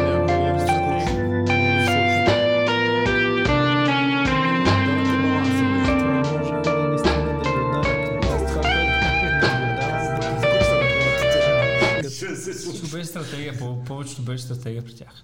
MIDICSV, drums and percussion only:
0, 0, Header, 1, 2, 480
1, 0, Start_track
1, 0, Tempo, 795756
1, 2083, Time_signature, 12, 3, 24, 8
1, 7243, End_track
2, 0, Start_track
2, 0, Title_t, "Drums"
2, 168, Note_on_c, 9, 42, 47
2, 228, Note_off_c, 9, 42, 0
2, 403, Note_on_c, 9, 42, 46
2, 463, Note_off_c, 9, 42, 0
2, 642, Note_on_c, 9, 42, 63
2, 643, Note_on_c, 9, 36, 80
2, 702, Note_off_c, 9, 42, 0
2, 703, Note_off_c, 9, 36, 0
2, 882, Note_on_c, 9, 42, 48
2, 942, Note_off_c, 9, 42, 0
2, 1121, Note_on_c, 9, 42, 45
2, 1181, Note_off_c, 9, 42, 0
2, 1361, Note_on_c, 9, 42, 65
2, 1368, Note_on_c, 9, 38, 86
2, 1422, Note_off_c, 9, 42, 0
2, 1428, Note_off_c, 9, 38, 0
2, 1606, Note_on_c, 9, 42, 47
2, 1667, Note_off_c, 9, 42, 0
2, 1843, Note_on_c, 9, 36, 56
2, 1843, Note_on_c, 9, 42, 49
2, 1903, Note_off_c, 9, 36, 0
2, 1903, Note_off_c, 9, 42, 0
2, 2080, Note_on_c, 9, 42, 65
2, 2083, Note_on_c, 9, 36, 86
2, 2141, Note_off_c, 9, 42, 0
2, 2144, Note_off_c, 9, 36, 0
2, 2323, Note_on_c, 9, 42, 46
2, 2383, Note_off_c, 9, 42, 0
2, 2563, Note_on_c, 9, 42, 54
2, 2564, Note_on_c, 9, 36, 65
2, 2623, Note_off_c, 9, 42, 0
2, 2624, Note_off_c, 9, 36, 0
2, 2805, Note_on_c, 9, 42, 67
2, 2812, Note_on_c, 9, 38, 86
2, 2866, Note_off_c, 9, 42, 0
2, 2872, Note_off_c, 9, 38, 0
2, 3044, Note_on_c, 9, 42, 51
2, 3105, Note_off_c, 9, 42, 0
2, 3282, Note_on_c, 9, 42, 51
2, 3342, Note_off_c, 9, 42, 0
2, 3524, Note_on_c, 9, 36, 76
2, 3525, Note_on_c, 9, 42, 60
2, 3585, Note_off_c, 9, 36, 0
2, 3585, Note_off_c, 9, 42, 0
2, 3764, Note_on_c, 9, 42, 48
2, 3824, Note_off_c, 9, 42, 0
2, 4004, Note_on_c, 9, 42, 46
2, 4064, Note_off_c, 9, 42, 0
2, 4246, Note_on_c, 9, 42, 59
2, 4252, Note_on_c, 9, 38, 87
2, 4306, Note_off_c, 9, 42, 0
2, 4313, Note_off_c, 9, 38, 0
2, 4485, Note_on_c, 9, 42, 46
2, 4545, Note_off_c, 9, 42, 0
2, 4722, Note_on_c, 9, 36, 61
2, 4723, Note_on_c, 9, 42, 43
2, 4730, Note_on_c, 9, 38, 24
2, 4783, Note_off_c, 9, 36, 0
2, 4784, Note_off_c, 9, 42, 0
2, 4790, Note_off_c, 9, 38, 0
2, 4960, Note_on_c, 9, 42, 63
2, 4961, Note_on_c, 9, 36, 89
2, 5020, Note_off_c, 9, 42, 0
2, 5022, Note_off_c, 9, 36, 0
2, 5201, Note_on_c, 9, 42, 46
2, 5261, Note_off_c, 9, 42, 0
2, 5438, Note_on_c, 9, 42, 53
2, 5439, Note_on_c, 9, 36, 65
2, 5445, Note_on_c, 9, 38, 26
2, 5498, Note_off_c, 9, 42, 0
2, 5500, Note_off_c, 9, 36, 0
2, 5505, Note_off_c, 9, 38, 0
2, 5678, Note_on_c, 9, 42, 64
2, 5685, Note_on_c, 9, 38, 89
2, 5739, Note_off_c, 9, 42, 0
2, 5745, Note_off_c, 9, 38, 0
2, 5916, Note_on_c, 9, 42, 48
2, 5977, Note_off_c, 9, 42, 0
2, 6160, Note_on_c, 9, 42, 54
2, 6221, Note_off_c, 9, 42, 0
2, 6399, Note_on_c, 9, 36, 84
2, 6399, Note_on_c, 9, 42, 63
2, 6459, Note_off_c, 9, 42, 0
2, 6460, Note_off_c, 9, 36, 0
2, 6639, Note_on_c, 9, 42, 54
2, 6699, Note_off_c, 9, 42, 0
2, 6882, Note_on_c, 9, 42, 50
2, 6942, Note_off_c, 9, 42, 0
2, 7120, Note_on_c, 9, 42, 65
2, 7127, Note_on_c, 9, 38, 84
2, 7180, Note_off_c, 9, 42, 0
2, 7187, Note_off_c, 9, 38, 0
2, 7243, End_track
0, 0, End_of_file